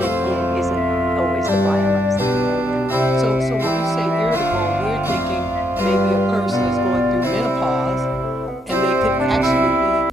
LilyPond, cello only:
\new Staff \with { instrumentName = "Cello" } { \clef bass \time 6/8 \key c \major \tempo 4. = 83 f,2. | g,4. b,4. | c4. e4. | d4. f,4. |
g,4. b,4. | c2~ c8 r8 | c2. | }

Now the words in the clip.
it, Oh. it isn't always the violence that the men have. So, so when you say irritable, we're thinking maybe a person is going through menopause and they could actually be